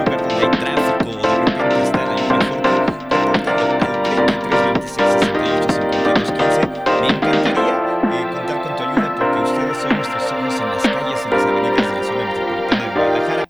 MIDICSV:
0, 0, Header, 1, 6, 480
1, 0, Start_track
1, 0, Key_signature, -1, "major"
1, 0, Tempo, 468750
1, 68, Time_signature, 4, 2, 24, 8
1, 13767, End_track
2, 0, Start_track
2, 0, Title_t, "Ambient pad"
2, 0, Program_c, 0, 92
2, 0, Note_on_c, 0, 60, 65
2, 0, Note_on_c, 0, 74, 71
2, 0, Note_on_c, 0, 79, 78
2, 200, Note_on_c, 0, 76, 76
2, 677, Note_on_c, 0, 81, 83
2, 742, Note_off_c, 0, 74, 0
2, 742, Note_off_c, 0, 79, 0
2, 1746, Note_off_c, 0, 81, 0
2, 2233, Note_on_c, 0, 74, 79
2, 2617, Note_off_c, 0, 76, 0
2, 2719, Note_on_c, 0, 82, 72
2, 4425, Note_on_c, 0, 70, 91
2, 4581, Note_off_c, 0, 82, 0
2, 4583, Note_off_c, 0, 74, 0
2, 4667, Note_on_c, 0, 79, 86
2, 5878, Note_on_c, 0, 74, 66
2, 6456, Note_off_c, 0, 70, 0
2, 7824, Note_on_c, 0, 88, 65
2, 7956, Note_on_c, 0, 81, 78
2, 8423, Note_off_c, 0, 74, 0
2, 8423, Note_off_c, 0, 79, 0
2, 9427, Note_off_c, 0, 81, 0
2, 9633, Note_on_c, 0, 72, 85
2, 9757, Note_on_c, 0, 74, 73
2, 10234, Note_off_c, 0, 88, 0
2, 10256, Note_on_c, 0, 82, 82
2, 11588, Note_off_c, 0, 60, 0
2, 11590, Note_on_c, 0, 65, 69
2, 11762, Note_on_c, 0, 70, 78
2, 11799, Note_on_c, 0, 79, 75
2, 12262, Note_off_c, 0, 72, 0
2, 12262, Note_off_c, 0, 74, 0
2, 12262, Note_off_c, 0, 82, 0
2, 13271, Note_on_c, 0, 63, 69
2, 13502, Note_on_c, 0, 77, 66
2, 13558, Note_on_c, 0, 74, 71
2, 13767, Note_off_c, 0, 63, 0
2, 13767, Note_off_c, 0, 65, 0
2, 13767, Note_off_c, 0, 70, 0
2, 13767, Note_off_c, 0, 74, 0
2, 13767, Note_off_c, 0, 77, 0
2, 13767, Note_off_c, 0, 79, 0
2, 13767, End_track
3, 0, Start_track
3, 0, Title_t, "String machine"
3, 0, Program_c, 1, 50
3, 7746, Note_on_c, 1, 53, 74
3, 7746, Note_on_c, 1, 76, 75
3, 7747, Note_on_c, 1, 81, 84
3, 9410, Note_off_c, 1, 53, 0
3, 9410, Note_off_c, 1, 76, 0
3, 9410, Note_off_c, 1, 81, 0
3, 9426, Note_on_c, 1, 60, 81
3, 9426, Note_on_c, 1, 70, 73
3, 9427, Note_on_c, 1, 74, 75
3, 9427, Note_on_c, 1, 77, 92
3, 11565, Note_off_c, 1, 60, 0
3, 11565, Note_off_c, 1, 70, 0
3, 11565, Note_off_c, 1, 74, 0
3, 11587, Note_on_c, 1, 67, 78
3, 11589, Note_on_c, 1, 82, 87
3, 13251, Note_off_c, 1, 67, 0
3, 13251, Note_off_c, 1, 82, 0
3, 13266, Note_on_c, 1, 63, 81
3, 13266, Note_on_c, 1, 74, 75
3, 13266, Note_on_c, 1, 79, 88
3, 13767, Note_off_c, 1, 63, 0
3, 13767, Note_off_c, 1, 74, 0
3, 13767, Note_off_c, 1, 77, 0
3, 13767, Note_off_c, 1, 79, 0
3, 13767, End_track
4, 0, Start_track
4, 0, Title_t, "Grand piano"
4, 0, Program_c, 2, 0
4, 65, Note_on_c, 2, 53, 77
4, 66, Note_on_c, 2, 64, 67
4, 66, Note_on_c, 2, 65, 71
4, 66, Note_on_c, 2, 69, 68
4, 66, Note_on_c, 2, 72, 85
4, 403, Note_off_c, 2, 53, 0
4, 403, Note_off_c, 2, 64, 0
4, 403, Note_off_c, 2, 65, 0
4, 403, Note_off_c, 2, 69, 0
4, 403, Note_off_c, 2, 72, 0
4, 432, Note_on_c, 2, 65, 67
4, 433, Note_on_c, 2, 53, 77
4, 433, Note_on_c, 2, 64, 64
4, 433, Note_on_c, 2, 69, 69
4, 433, Note_on_c, 2, 72, 80
4, 759, Note_off_c, 2, 64, 0
4, 759, Note_off_c, 2, 65, 0
4, 759, Note_off_c, 2, 72, 0
4, 760, Note_off_c, 2, 53, 0
4, 760, Note_off_c, 2, 69, 0
4, 785, Note_on_c, 2, 53, 96
4, 786, Note_on_c, 2, 64, 91
4, 786, Note_on_c, 2, 65, 90
4, 786, Note_on_c, 2, 69, 90
4, 786, Note_on_c, 2, 72, 113
4, 958, Note_off_c, 2, 53, 0
4, 958, Note_off_c, 2, 64, 0
4, 958, Note_off_c, 2, 65, 0
4, 958, Note_off_c, 2, 69, 0
4, 958, Note_off_c, 2, 72, 0
4, 1265, Note_on_c, 2, 65, 78
4, 1266, Note_on_c, 2, 53, 86
4, 1266, Note_on_c, 2, 64, 81
4, 1266, Note_on_c, 2, 69, 77
4, 1266, Note_on_c, 2, 72, 97
4, 1603, Note_off_c, 2, 53, 0
4, 1603, Note_off_c, 2, 64, 0
4, 1603, Note_off_c, 2, 65, 0
4, 1603, Note_off_c, 2, 69, 0
4, 1603, Note_off_c, 2, 72, 0
4, 1633, Note_on_c, 2, 48, 92
4, 1633, Note_on_c, 2, 62, 87
4, 1633, Note_on_c, 2, 65, 84
4, 1633, Note_on_c, 2, 70, 86
4, 1633, Note_on_c, 2, 74, 102
4, 1900, Note_off_c, 2, 48, 0
4, 1900, Note_off_c, 2, 62, 0
4, 1900, Note_off_c, 2, 65, 0
4, 1900, Note_off_c, 2, 70, 0
4, 1900, Note_off_c, 2, 74, 0
4, 1986, Note_on_c, 2, 48, 78
4, 1986, Note_on_c, 2, 62, 75
4, 1986, Note_on_c, 2, 65, 72
4, 1986, Note_on_c, 2, 70, 73
4, 1987, Note_on_c, 2, 72, 82
4, 2323, Note_off_c, 2, 48, 0
4, 2323, Note_off_c, 2, 62, 0
4, 2323, Note_off_c, 2, 70, 0
4, 2324, Note_off_c, 2, 65, 0
4, 2324, Note_off_c, 2, 72, 0
4, 2354, Note_on_c, 2, 48, 73
4, 2354, Note_on_c, 2, 62, 67
4, 2354, Note_on_c, 2, 65, 65
4, 2354, Note_on_c, 2, 70, 65
4, 2354, Note_on_c, 2, 72, 85
4, 2680, Note_off_c, 2, 48, 0
4, 2680, Note_off_c, 2, 62, 0
4, 2680, Note_off_c, 2, 65, 0
4, 2680, Note_off_c, 2, 70, 0
4, 2680, Note_off_c, 2, 72, 0
4, 2706, Note_on_c, 2, 65, 92
4, 2706, Note_on_c, 2, 72, 108
4, 2707, Note_on_c, 2, 48, 102
4, 2707, Note_on_c, 2, 62, 95
4, 2707, Note_on_c, 2, 70, 91
4, 2878, Note_off_c, 2, 72, 0
4, 2879, Note_off_c, 2, 48, 0
4, 2879, Note_off_c, 2, 62, 0
4, 2879, Note_off_c, 2, 65, 0
4, 2879, Note_off_c, 2, 70, 0
4, 3186, Note_on_c, 2, 48, 83
4, 3186, Note_on_c, 2, 62, 82
4, 3186, Note_on_c, 2, 65, 77
4, 3186, Note_on_c, 2, 70, 77
4, 3186, Note_on_c, 2, 72, 94
4, 3523, Note_off_c, 2, 48, 0
4, 3523, Note_off_c, 2, 62, 0
4, 3523, Note_off_c, 2, 65, 0
4, 3523, Note_off_c, 2, 70, 0
4, 3523, Note_off_c, 2, 72, 0
4, 3554, Note_on_c, 2, 48, 93
4, 3554, Note_on_c, 2, 62, 85
4, 3554, Note_on_c, 2, 70, 86
4, 3554, Note_on_c, 2, 74, 105
4, 3555, Note_on_c, 2, 65, 88
4, 3820, Note_off_c, 2, 48, 0
4, 3820, Note_off_c, 2, 70, 0
4, 3821, Note_off_c, 2, 62, 0
4, 3821, Note_off_c, 2, 65, 0
4, 3821, Note_off_c, 2, 74, 0
4, 3906, Note_on_c, 2, 55, 79
4, 3906, Note_on_c, 2, 65, 75
4, 3906, Note_on_c, 2, 67, 71
4, 3906, Note_on_c, 2, 70, 71
4, 3906, Note_on_c, 2, 74, 87
4, 4243, Note_off_c, 2, 55, 0
4, 4243, Note_off_c, 2, 65, 0
4, 4243, Note_off_c, 2, 67, 0
4, 4243, Note_off_c, 2, 74, 0
4, 4244, Note_off_c, 2, 70, 0
4, 4273, Note_on_c, 2, 55, 75
4, 4273, Note_on_c, 2, 65, 65
4, 4273, Note_on_c, 2, 67, 64
4, 4273, Note_on_c, 2, 70, 69
4, 4273, Note_on_c, 2, 74, 82
4, 4600, Note_off_c, 2, 55, 0
4, 4600, Note_off_c, 2, 65, 0
4, 4600, Note_off_c, 2, 67, 0
4, 4600, Note_off_c, 2, 70, 0
4, 4600, Note_off_c, 2, 74, 0
4, 4625, Note_on_c, 2, 55, 103
4, 4626, Note_on_c, 2, 65, 90
4, 4626, Note_on_c, 2, 67, 94
4, 4626, Note_on_c, 2, 70, 96
4, 4626, Note_on_c, 2, 74, 110
4, 4798, Note_off_c, 2, 55, 0
4, 4798, Note_off_c, 2, 65, 0
4, 4798, Note_off_c, 2, 67, 0
4, 4798, Note_off_c, 2, 70, 0
4, 4798, Note_off_c, 2, 74, 0
4, 5106, Note_on_c, 2, 55, 90
4, 5106, Note_on_c, 2, 65, 76
4, 5106, Note_on_c, 2, 67, 81
4, 5106, Note_on_c, 2, 70, 78
4, 5106, Note_on_c, 2, 74, 97
4, 5443, Note_off_c, 2, 55, 0
4, 5443, Note_off_c, 2, 65, 0
4, 5443, Note_off_c, 2, 67, 0
4, 5443, Note_off_c, 2, 70, 0
4, 5443, Note_off_c, 2, 74, 0
4, 5473, Note_on_c, 2, 51, 93
4, 5473, Note_on_c, 2, 63, 87
4, 5473, Note_on_c, 2, 65, 85
4, 5474, Note_on_c, 2, 67, 89
4, 5474, Note_on_c, 2, 75, 106
4, 5740, Note_off_c, 2, 51, 0
4, 5740, Note_off_c, 2, 63, 0
4, 5740, Note_off_c, 2, 65, 0
4, 5740, Note_off_c, 2, 67, 0
4, 5740, Note_off_c, 2, 75, 0
4, 5826, Note_on_c, 2, 51, 82
4, 5826, Note_on_c, 2, 63, 73
4, 5826, Note_on_c, 2, 65, 72
4, 5826, Note_on_c, 2, 67, 73
4, 5826, Note_on_c, 2, 74, 85
4, 6164, Note_off_c, 2, 51, 0
4, 6164, Note_off_c, 2, 63, 0
4, 6164, Note_off_c, 2, 65, 0
4, 6164, Note_off_c, 2, 67, 0
4, 6164, Note_off_c, 2, 74, 0
4, 6194, Note_on_c, 2, 51, 75
4, 6194, Note_on_c, 2, 63, 66
4, 6194, Note_on_c, 2, 65, 69
4, 6194, Note_on_c, 2, 67, 67
4, 6194, Note_on_c, 2, 74, 84
4, 6520, Note_off_c, 2, 51, 0
4, 6520, Note_off_c, 2, 63, 0
4, 6520, Note_off_c, 2, 65, 0
4, 6520, Note_off_c, 2, 67, 0
4, 6520, Note_off_c, 2, 74, 0
4, 6546, Note_on_c, 2, 51, 102
4, 6546, Note_on_c, 2, 63, 88
4, 6546, Note_on_c, 2, 65, 90
4, 6546, Note_on_c, 2, 67, 87
4, 6546, Note_on_c, 2, 74, 105
4, 6718, Note_off_c, 2, 51, 0
4, 6718, Note_off_c, 2, 63, 0
4, 6718, Note_off_c, 2, 65, 0
4, 6718, Note_off_c, 2, 67, 0
4, 6718, Note_off_c, 2, 74, 0
4, 7026, Note_on_c, 2, 51, 89
4, 7026, Note_on_c, 2, 65, 80
4, 7026, Note_on_c, 2, 67, 82
4, 7027, Note_on_c, 2, 63, 82
4, 7027, Note_on_c, 2, 72, 101
4, 7296, Note_off_c, 2, 51, 0
4, 7296, Note_off_c, 2, 63, 0
4, 7296, Note_off_c, 2, 65, 0
4, 7296, Note_off_c, 2, 67, 0
4, 7296, Note_off_c, 2, 72, 0
4, 7394, Note_on_c, 2, 51, 81
4, 7394, Note_on_c, 2, 63, 75
4, 7394, Note_on_c, 2, 65, 72
4, 7394, Note_on_c, 2, 67, 72
4, 7394, Note_on_c, 2, 77, 89
4, 7557, Note_off_c, 2, 51, 0
4, 7557, Note_off_c, 2, 63, 0
4, 7557, Note_off_c, 2, 65, 0
4, 7557, Note_off_c, 2, 67, 0
4, 7557, Note_off_c, 2, 77, 0
4, 7746, Note_on_c, 2, 72, 80
4, 7747, Note_on_c, 2, 53, 74
4, 7747, Note_on_c, 2, 64, 67
4, 7747, Note_on_c, 2, 65, 66
4, 7747, Note_on_c, 2, 69, 65
4, 9400, Note_off_c, 2, 53, 0
4, 9400, Note_off_c, 2, 64, 0
4, 9400, Note_off_c, 2, 65, 0
4, 9400, Note_off_c, 2, 69, 0
4, 9400, Note_off_c, 2, 72, 0
4, 9427, Note_on_c, 2, 48, 70
4, 9427, Note_on_c, 2, 62, 65
4, 9427, Note_on_c, 2, 65, 65
4, 9427, Note_on_c, 2, 70, 66
4, 9427, Note_on_c, 2, 72, 80
4, 11560, Note_off_c, 2, 48, 0
4, 11560, Note_off_c, 2, 62, 0
4, 11560, Note_off_c, 2, 65, 0
4, 11560, Note_off_c, 2, 70, 0
4, 11560, Note_off_c, 2, 72, 0
4, 11587, Note_on_c, 2, 62, 69
4, 11587, Note_on_c, 2, 67, 72
4, 11588, Note_on_c, 2, 55, 74
4, 11588, Note_on_c, 2, 65, 67
4, 11588, Note_on_c, 2, 70, 84
4, 13240, Note_off_c, 2, 55, 0
4, 13240, Note_off_c, 2, 62, 0
4, 13240, Note_off_c, 2, 65, 0
4, 13240, Note_off_c, 2, 67, 0
4, 13240, Note_off_c, 2, 70, 0
4, 13266, Note_on_c, 2, 51, 74
4, 13266, Note_on_c, 2, 63, 69
4, 13266, Note_on_c, 2, 65, 70
4, 13266, Note_on_c, 2, 67, 69
4, 13266, Note_on_c, 2, 74, 81
4, 13767, Note_off_c, 2, 51, 0
4, 13767, Note_off_c, 2, 63, 0
4, 13767, Note_off_c, 2, 65, 0
4, 13767, Note_off_c, 2, 67, 0
4, 13767, Note_off_c, 2, 74, 0
4, 13767, End_track
5, 0, Start_track
5, 0, Title_t, "Analog synth bass"
5, 0, Program_c, 3, 38
5, 67, Note_on_c, 3, 29, 101
5, 409, Note_off_c, 3, 29, 0
5, 434, Note_on_c, 3, 29, 95
5, 764, Note_off_c, 3, 29, 0
5, 786, Note_on_c, 3, 29, 94
5, 936, Note_off_c, 3, 29, 0
5, 1265, Note_on_c, 3, 29, 98
5, 1608, Note_off_c, 3, 29, 0
5, 1634, Note_on_c, 3, 36, 97
5, 1964, Note_off_c, 3, 36, 0
5, 1987, Note_on_c, 3, 36, 93
5, 2329, Note_off_c, 3, 36, 0
5, 2354, Note_on_c, 3, 36, 92
5, 2685, Note_off_c, 3, 36, 0
5, 2708, Note_on_c, 3, 36, 97
5, 2857, Note_off_c, 3, 36, 0
5, 3187, Note_on_c, 3, 36, 100
5, 3529, Note_off_c, 3, 36, 0
5, 3554, Note_on_c, 3, 36, 94
5, 3885, Note_off_c, 3, 36, 0
5, 3907, Note_on_c, 3, 31, 94
5, 4249, Note_off_c, 3, 31, 0
5, 4275, Note_on_c, 3, 31, 96
5, 4605, Note_off_c, 3, 31, 0
5, 4628, Note_on_c, 3, 31, 97
5, 4777, Note_off_c, 3, 31, 0
5, 5108, Note_on_c, 3, 43, 96
5, 5449, Note_off_c, 3, 43, 0
5, 5475, Note_on_c, 3, 27, 102
5, 5805, Note_off_c, 3, 27, 0
5, 5827, Note_on_c, 3, 27, 92
5, 6169, Note_off_c, 3, 27, 0
5, 6196, Note_on_c, 3, 27, 95
5, 6525, Note_off_c, 3, 27, 0
5, 6549, Note_on_c, 3, 27, 94
5, 6697, Note_off_c, 3, 27, 0
5, 7028, Note_on_c, 3, 27, 98
5, 7370, Note_off_c, 3, 27, 0
5, 7396, Note_on_c, 3, 39, 98
5, 7725, Note_off_c, 3, 39, 0
5, 13767, End_track
6, 0, Start_track
6, 0, Title_t, "Drums"
6, 65, Note_on_c, 9, 42, 66
6, 66, Note_on_c, 9, 36, 121
6, 167, Note_off_c, 9, 42, 0
6, 169, Note_off_c, 9, 36, 0
6, 193, Note_on_c, 9, 42, 37
6, 295, Note_off_c, 9, 42, 0
6, 305, Note_on_c, 9, 46, 114
6, 407, Note_off_c, 9, 46, 0
6, 432, Note_on_c, 9, 42, 40
6, 535, Note_off_c, 9, 42, 0
6, 540, Note_on_c, 9, 38, 111
6, 544, Note_on_c, 9, 42, 61
6, 546, Note_on_c, 9, 36, 116
6, 643, Note_off_c, 9, 38, 0
6, 647, Note_off_c, 9, 42, 0
6, 649, Note_off_c, 9, 36, 0
6, 673, Note_on_c, 9, 42, 37
6, 775, Note_off_c, 9, 42, 0
6, 785, Note_on_c, 9, 46, 107
6, 887, Note_off_c, 9, 46, 0
6, 913, Note_on_c, 9, 42, 37
6, 1016, Note_off_c, 9, 42, 0
6, 1025, Note_on_c, 9, 42, 63
6, 1026, Note_on_c, 9, 36, 118
6, 1127, Note_off_c, 9, 42, 0
6, 1128, Note_off_c, 9, 36, 0
6, 1153, Note_on_c, 9, 42, 36
6, 1255, Note_off_c, 9, 42, 0
6, 1265, Note_on_c, 9, 46, 104
6, 1368, Note_off_c, 9, 46, 0
6, 1394, Note_on_c, 9, 42, 38
6, 1497, Note_off_c, 9, 42, 0
6, 1503, Note_on_c, 9, 38, 117
6, 1506, Note_on_c, 9, 36, 125
6, 1507, Note_on_c, 9, 42, 64
6, 1606, Note_off_c, 9, 38, 0
6, 1608, Note_off_c, 9, 36, 0
6, 1610, Note_off_c, 9, 42, 0
6, 1634, Note_on_c, 9, 42, 38
6, 1736, Note_off_c, 9, 42, 0
6, 1747, Note_on_c, 9, 46, 108
6, 1849, Note_off_c, 9, 46, 0
6, 1875, Note_on_c, 9, 42, 38
6, 1977, Note_off_c, 9, 42, 0
6, 1986, Note_on_c, 9, 36, 118
6, 1987, Note_on_c, 9, 42, 65
6, 2089, Note_off_c, 9, 36, 0
6, 2090, Note_off_c, 9, 42, 0
6, 2113, Note_on_c, 9, 42, 38
6, 2216, Note_off_c, 9, 42, 0
6, 2226, Note_on_c, 9, 46, 110
6, 2329, Note_off_c, 9, 46, 0
6, 2354, Note_on_c, 9, 42, 40
6, 2457, Note_off_c, 9, 42, 0
6, 2462, Note_on_c, 9, 38, 110
6, 2466, Note_on_c, 9, 36, 114
6, 2466, Note_on_c, 9, 42, 63
6, 2564, Note_off_c, 9, 38, 0
6, 2568, Note_off_c, 9, 42, 0
6, 2569, Note_off_c, 9, 36, 0
6, 2594, Note_on_c, 9, 42, 41
6, 2696, Note_off_c, 9, 42, 0
6, 2705, Note_on_c, 9, 46, 102
6, 2808, Note_off_c, 9, 46, 0
6, 2834, Note_on_c, 9, 42, 41
6, 2936, Note_off_c, 9, 42, 0
6, 2947, Note_on_c, 9, 36, 109
6, 2947, Note_on_c, 9, 42, 65
6, 3049, Note_off_c, 9, 36, 0
6, 3049, Note_off_c, 9, 42, 0
6, 3074, Note_on_c, 9, 42, 40
6, 3177, Note_off_c, 9, 42, 0
6, 3186, Note_on_c, 9, 46, 100
6, 3289, Note_off_c, 9, 46, 0
6, 3313, Note_on_c, 9, 42, 38
6, 3415, Note_off_c, 9, 42, 0
6, 3423, Note_on_c, 9, 38, 113
6, 3427, Note_on_c, 9, 36, 114
6, 3427, Note_on_c, 9, 42, 70
6, 3525, Note_off_c, 9, 38, 0
6, 3529, Note_off_c, 9, 36, 0
6, 3529, Note_off_c, 9, 42, 0
6, 3555, Note_on_c, 9, 42, 39
6, 3657, Note_off_c, 9, 42, 0
6, 3667, Note_on_c, 9, 46, 104
6, 3769, Note_off_c, 9, 46, 0
6, 3794, Note_on_c, 9, 42, 42
6, 3897, Note_off_c, 9, 42, 0
6, 3906, Note_on_c, 9, 42, 72
6, 3907, Note_on_c, 9, 36, 120
6, 4009, Note_off_c, 9, 36, 0
6, 4009, Note_off_c, 9, 42, 0
6, 4034, Note_on_c, 9, 42, 40
6, 4137, Note_off_c, 9, 42, 0
6, 4146, Note_on_c, 9, 46, 102
6, 4249, Note_off_c, 9, 46, 0
6, 4273, Note_on_c, 9, 42, 42
6, 4375, Note_off_c, 9, 42, 0
6, 4382, Note_on_c, 9, 38, 112
6, 4386, Note_on_c, 9, 42, 67
6, 4387, Note_on_c, 9, 36, 110
6, 4484, Note_off_c, 9, 38, 0
6, 4488, Note_off_c, 9, 42, 0
6, 4489, Note_off_c, 9, 36, 0
6, 4513, Note_on_c, 9, 42, 39
6, 4616, Note_off_c, 9, 42, 0
6, 4625, Note_on_c, 9, 46, 102
6, 4727, Note_off_c, 9, 46, 0
6, 4753, Note_on_c, 9, 42, 41
6, 4856, Note_off_c, 9, 42, 0
6, 4866, Note_on_c, 9, 42, 66
6, 4867, Note_on_c, 9, 36, 109
6, 4969, Note_off_c, 9, 36, 0
6, 4969, Note_off_c, 9, 42, 0
6, 4994, Note_on_c, 9, 42, 40
6, 5096, Note_off_c, 9, 42, 0
6, 5106, Note_on_c, 9, 46, 98
6, 5208, Note_off_c, 9, 46, 0
6, 5234, Note_on_c, 9, 42, 39
6, 5336, Note_off_c, 9, 42, 0
6, 5343, Note_on_c, 9, 38, 119
6, 5347, Note_on_c, 9, 36, 114
6, 5347, Note_on_c, 9, 42, 71
6, 5445, Note_off_c, 9, 38, 0
6, 5449, Note_off_c, 9, 36, 0
6, 5449, Note_off_c, 9, 42, 0
6, 5474, Note_on_c, 9, 42, 41
6, 5576, Note_off_c, 9, 42, 0
6, 5586, Note_on_c, 9, 46, 103
6, 5689, Note_off_c, 9, 46, 0
6, 5714, Note_on_c, 9, 42, 41
6, 5817, Note_off_c, 9, 42, 0
6, 5826, Note_on_c, 9, 36, 115
6, 5827, Note_on_c, 9, 42, 70
6, 5929, Note_off_c, 9, 36, 0
6, 5930, Note_off_c, 9, 42, 0
6, 5954, Note_on_c, 9, 42, 40
6, 6056, Note_off_c, 9, 42, 0
6, 6067, Note_on_c, 9, 46, 106
6, 6169, Note_off_c, 9, 46, 0
6, 6194, Note_on_c, 9, 42, 42
6, 6297, Note_off_c, 9, 42, 0
6, 6303, Note_on_c, 9, 38, 115
6, 6306, Note_on_c, 9, 36, 115
6, 6306, Note_on_c, 9, 42, 67
6, 6405, Note_off_c, 9, 38, 0
6, 6409, Note_off_c, 9, 36, 0
6, 6409, Note_off_c, 9, 42, 0
6, 6433, Note_on_c, 9, 42, 44
6, 6434, Note_on_c, 9, 36, 59
6, 6535, Note_off_c, 9, 42, 0
6, 6536, Note_off_c, 9, 36, 0
6, 6546, Note_on_c, 9, 46, 102
6, 6648, Note_off_c, 9, 46, 0
6, 6673, Note_on_c, 9, 42, 42
6, 6776, Note_off_c, 9, 42, 0
6, 6786, Note_on_c, 9, 36, 115
6, 6786, Note_on_c, 9, 42, 70
6, 6888, Note_off_c, 9, 42, 0
6, 6889, Note_off_c, 9, 36, 0
6, 6914, Note_on_c, 9, 42, 41
6, 7016, Note_off_c, 9, 42, 0
6, 7026, Note_on_c, 9, 46, 103
6, 7129, Note_off_c, 9, 46, 0
6, 7154, Note_on_c, 9, 42, 43
6, 7256, Note_off_c, 9, 42, 0
6, 7263, Note_on_c, 9, 38, 123
6, 7266, Note_on_c, 9, 36, 113
6, 7267, Note_on_c, 9, 42, 69
6, 7365, Note_off_c, 9, 38, 0
6, 7369, Note_off_c, 9, 36, 0
6, 7369, Note_off_c, 9, 42, 0
6, 7394, Note_on_c, 9, 38, 54
6, 7394, Note_on_c, 9, 42, 41
6, 7497, Note_off_c, 9, 38, 0
6, 7497, Note_off_c, 9, 42, 0
6, 7506, Note_on_c, 9, 38, 80
6, 7506, Note_on_c, 9, 46, 109
6, 7609, Note_off_c, 9, 38, 0
6, 7609, Note_off_c, 9, 46, 0
6, 7634, Note_on_c, 9, 38, 82
6, 7634, Note_on_c, 9, 42, 44
6, 7736, Note_off_c, 9, 38, 0
6, 7736, Note_off_c, 9, 42, 0
6, 8222, Note_on_c, 9, 38, 118
6, 8324, Note_off_c, 9, 38, 0
6, 9183, Note_on_c, 9, 38, 120
6, 9285, Note_off_c, 9, 38, 0
6, 10143, Note_on_c, 9, 38, 122
6, 10245, Note_off_c, 9, 38, 0
6, 11103, Note_on_c, 9, 38, 125
6, 11206, Note_off_c, 9, 38, 0
6, 12063, Note_on_c, 9, 38, 116
6, 12165, Note_off_c, 9, 38, 0
6, 13023, Note_on_c, 9, 38, 120
6, 13126, Note_off_c, 9, 38, 0
6, 13767, End_track
0, 0, End_of_file